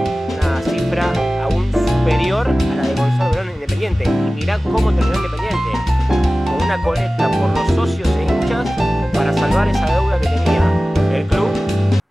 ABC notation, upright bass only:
X:1
M:3/4
L:1/8
Q:"Swing" 1/4=165
K:Am
V:1 name="Upright bass" clef=bass
F,,2 E,, z C,,2 | A,,,2 G,,,2 B,,,2 | C,,2 E,,2 B,,2 | A,, z G,,2 A,,2 |
[K:Bblyd] (3F,, D,, B,,, C,,2 A,,,2 | B,,,2 C,,2 D,,2 | F,,2 B,,2 G,, z | F,,2 D,,2 C,,2 |
B,,,2 A,,,2 G,,,2 | C,,2 E,,2 F,, z | G,,2 A,, z G,,2 |]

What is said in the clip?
una cifra aún superior a la de Gonzalo Verón Independiente. Y mirá cómo terminó Independiente, con una colecta por los socios e hinchas para salvar esa deuda que tenía el club